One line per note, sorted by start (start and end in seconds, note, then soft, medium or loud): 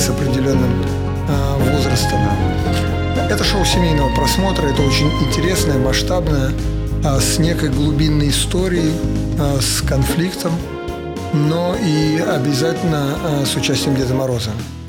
0.00 0.49 F#1 medium
0.00 0.26 F#3 medium
0.00 0.26 G#3 medium
0.00 3.68 G#3 medium
0.00 0.27 C#4 medium
0.00 1.57 C#4 medium
0.00 0.26 C#4 medium
0.00 0.27 F#4 medium
0.00 1.57 F#4 medium
0.00 0.24 G#4 medium
0.00 1.61 C#5 loud
0.25 0.49 G#3 medium
0.25 0.52 G#3 soft
0.25 0.49 C#4 medium
0.25 0.52 C#4 medium
0.25 0.49 F#4 medium
0.25 0.52 G#4 medium
0.25 0.50 A#4 medium
0.52 1.29 F#1 loud
0.52 0.79 F#3 medium
0.52 0.79 G#3 medium
0.52 0.76 G#3 loud
0.52 0.76 C#4 loud
0.52 0.78 C#4 medium
0.52 0.76 F#4 loud
0.52 0.77 G#4 loud
0.52 0.77 A#4 loud
0.78 1.03 G#3 medium
0.78 1.05 G#3 soft
0.78 1.06 C#4 medium
0.78 1.03 C#4 medium
0.78 1.03 F#4 medium
0.78 1.05 G#4 medium
0.78 1.03 G#4 loud
1.05 1.32 F#3 medium
1.05 1.32 G#3 medium
1.05 1.32 C#4 medium
1.05 1.31 G#4 medium
1.05 1.19 C#6 medium
1.21 1.33 A#5 medium
1.32 1.58 F#1 medium
1.32 1.59 G#3 medium
1.32 1.59 C#4 medium
1.32 1.59 G#4 medium
1.32 1.46 G#5 medium
1.47 1.71 F#5 medium
1.58 1.96 F1 loud
1.58 1.86 F2 medium
1.58 1.86 C3 medium
1.58 3.69 D#3 medium
1.58 1.86 D#3 medium
1.58 4.74 F3 medium
1.58 1.82 G#3 loud
1.58 1.86 G#3 medium
1.58 3.69 C4 medium
1.58 1.85 C4 medium
1.58 1.82 D#4 medium
1.58 3.69 F4 medium
1.58 1.83 F4 medium
1.58 1.85 F4 loud
1.58 1.83 C5 loud
1.58 1.85 F5 medium
1.86 2.10 D#3 soft
1.86 2.09 G#3 medium
1.86 2.10 G#3 medium
1.86 2.11 C4 medium
1.86 2.09 D#4 medium
1.86 2.12 F4 medium
1.86 2.09 F4 medium
1.86 2.09 C5 medium
1.86 2.40 G#5 loud
1.99 2.36 F1 loud
2.11 2.38 D#3 medium
2.11 2.38 G#3 medium
2.11 2.35 G#3 medium
2.11 2.38 C4 medium
2.11 2.36 D#4 medium
2.11 2.37 F4 medium
2.11 2.36 F4 medium
2.11 2.36 C5 medium
2.38 2.64 F1 loud
2.38 2.65 D#3 medium
2.38 2.62 G#3 medium
2.38 2.65 G#3 medium
2.38 2.65 C4 medium
2.38 2.62 D#4 medium
2.38 2.65 F4 medium
2.38 2.62 F4 medium
2.38 2.63 A#4 medium
2.38 2.66 F#5 medium
2.65 3.41 F1 loud
2.65 2.92 F2 medium
2.65 2.92 C3 medium
2.65 2.92 D#3 medium
2.65 2.88 G#3 medium
2.65 2.92 G#3 medium
2.65 2.91 C4 medium
2.65 2.89 D#4 medium
2.65 2.89 F4 medium
2.65 2.90 F4 loud
2.65 2.89 C5 loud
2.65 2.91 F5 medium
2.91 3.17 D#3 soft
2.91 3.15 G#3 medium
2.91 3.18 G#3 medium
2.91 3.19 C4 medium
2.91 3.15 D#4 medium
2.91 3.18 F4 medium
2.91 3.15 F4 medium
2.91 3.15 C5 medium
2.91 3.41 F5 medium
3.18 3.45 D#3 medium
3.18 3.41 G#3 medium
3.18 3.45 G#3 medium
3.18 3.44 C4 medium
3.18 3.42 D#4 medium
3.18 3.42 F4 medium
3.18 3.43 F4 medium
3.18 3.42 C5 medium
3.44 3.70 G#1 medium
3.44 3.71 D#3 medium
3.44 3.68 G#3 medium
3.44 3.71 G#3 medium
3.44 3.72 C4 medium
3.44 3.68 D#4 medium
3.44 3.71 F4 medium
3.44 3.68 F4 medium
3.44 3.69 C5 medium
3.44 3.72 G#5 medium
3.71 4.74 A#1 loud
3.71 3.98 A#2 medium
3.71 4.48 A#2 medium
3.71 3.98 F3 medium
3.71 3.95 A#3 medium
3.71 3.98 A#3 medium
3.71 4.77 A#3 medium
3.71 3.98 C#4 medium
3.71 4.77 C#4 medium
3.71 3.95 C#4 medium
3.71 3.95 F4 medium
3.71 3.96 F4 medium
3.71 3.95 C#5 loud
3.71 4.78 A#5 loud
3.98 4.21 A#3 medium
3.98 4.23 A#3 soft
3.98 4.21 C#4 medium
3.98 4.24 C#4 soft
3.98 4.24 F4 medium
3.98 4.22 F4 medium
3.98 4.22 C#5 medium
4.23 4.51 F3 medium
4.23 4.51 A#3 medium
4.23 4.48 A#3 medium
4.23 4.48 C#4 medium
4.23 4.50 C#4 medium
4.23 4.48 F4 medium
4.23 4.48 C#5 medium
4.49 4.74 A#3 medium
4.49 4.77 A#3 soft
4.49 4.77 C#4 medium
4.49 4.75 C#4 medium
4.49 4.77 F4 medium
4.49 4.75 F4 medium
4.53 4.75 C#5 medium
4.76 5.54 G#1 loud
4.76 5.03 G#2 medium
4.76 5.54 G#2 medium
4.76 5.04 D#3 medium
4.76 5.83 D#3 medium
4.76 5.04 G#3 medium
4.76 5.83 G#3 medium
4.76 5.01 G#3 medium
4.76 5.03 C4 medium
4.76 5.83 C4 medium
4.76 5.01 C4 medium
4.76 5.02 D#4 medium
4.76 5.01 D#4 medium
4.76 5.01 G#4 medium
4.76 5.01 C5 medium
4.76 5.58 C6 loud
5.02 5.27 G#3 medium
5.02 5.28 G#3 soft
5.02 5.29 C4 medium
5.02 5.27 C4 medium
5.02 5.30 D#4 soft
5.02 5.28 D#4 medium
5.02 5.28 F4 medium
5.02 5.30 G#4 medium
5.29 5.57 G#3 medium
5.29 5.54 G#3 medium
5.29 5.56 C4 medium
5.29 5.54 C4 medium
5.29 5.56 D#4 medium
5.29 5.54 D#4 medium
5.29 5.55 G#4 medium
5.29 5.54 G#4 medium
5.56 5.82 F#1 medium
5.56 5.80 G#3 medium
5.56 5.85 G#3 soft
5.56 5.80 C4 medium
5.56 5.84 C4 medium
5.56 5.84 D#4 medium
5.56 5.80 D#4 medium
5.56 5.83 G#4 medium
5.56 5.81 C5 medium
5.84 6.21 G#1 medium
5.84 10.05 D#3 medium
5.84 6.19 G#3 medium
5.84 10.06 G#3 medium
5.84 10.05 C4 medium
5.84 6.20 C4 soft
5.84 6.20 D#4 medium
6.24 6.61 G#1 medium
6.64 6.88 G#1 medium
6.91 7.66 G#1 medium
7.17 7.41 G#3 soft
7.17 7.41 C4 soft
7.17 7.41 D#4 soft
7.71 7.95 F#1 medium
7.97 8.99 G#1 medium
8.77 10.05 G#3 soft
8.77 10.06 C4 soft
8.77 10.06 D#4 medium
9.03 9.79 G#1 medium
9.83 10.07 C2 medium
9.83 10.60 C#4 medium
10.09 12.18 C#2 soft
10.09 12.18 C#3 soft
10.09 10.32 G#3 medium
10.09 10.32 C#4 medium
10.09 10.32 F4 medium
10.09 10.33 A#4 medium
10.36 10.59 G#3 medium
10.36 10.59 C#4 medium
10.36 10.59 F4 medium
10.36 10.59 C5 medium
10.63 10.86 G#3 medium
10.63 10.86 C#4 soft
10.63 10.86 F4 medium
10.63 11.16 F4 medium
10.63 10.86 A#4 medium
10.88 11.12 G#3 medium
10.88 11.12 C#4 soft
10.88 11.12 F4 soft
10.88 11.12 A#4 medium
11.15 11.38 G#3 soft
11.15 11.39 C#4 soft
11.15 11.39 F4 soft
11.15 11.66 F4 medium
11.15 11.39 A#4 medium
11.42 11.65 G#3 medium
11.42 11.65 C#4 soft
11.42 11.66 F4 soft
11.42 11.66 A#4 medium
11.68 11.91 G#3 medium
11.68 11.92 C#4 medium
11.68 11.92 F4 medium
11.68 12.22 G#4 medium
11.68 11.92 A#4 medium
11.95 12.18 G#3 medium
11.95 12.18 C#4 medium
11.95 12.18 F4 medium
11.95 12.19 C5 medium
12.21 14.23 D#2 medium
12.21 14.23 D#3 soft
12.21 12.44 A#3 medium
12.21 12.45 D#4 medium
12.21 12.45 F#4 medium
12.21 12.47 F#4 medium
12.21 12.45 D#5 medium
12.47 12.71 A#3 medium
12.47 12.71 D#4 medium
12.47 12.71 F#4 medium
12.47 12.98 F#4 medium
12.47 12.72 D#5 medium
12.74 12.98 A#3 medium
12.74 12.98 D#4 medium
12.74 12.98 F#4 medium
12.74 12.98 D#5 medium
13.00 13.24 A#3 medium
13.00 13.24 D#4 soft
13.00 13.29 F4 medium
13.00 13.25 F#4 soft
13.00 13.25 D#5 medium
13.26 13.50 A#3 medium
13.26 13.51 D#4 soft
13.26 13.55 D#4 medium
13.26 13.51 F#4 soft
13.26 13.51 F5 medium
13.53 13.77 A#3 medium
13.53 14.09 C#4 medium
13.53 13.78 D#4 medium
13.53 13.78 F#4 medium
13.53 13.78 D#5 medium
13.80 14.04 A#3 medium
13.80 14.04 D#4 medium
13.80 14.05 F#4 medium
13.80 14.05 D#5 medium
14.07 14.23 A#3 medium
14.07 14.23 D#4 medium
14.07 14.23 F#4 medium
14.07 14.23 C5 medium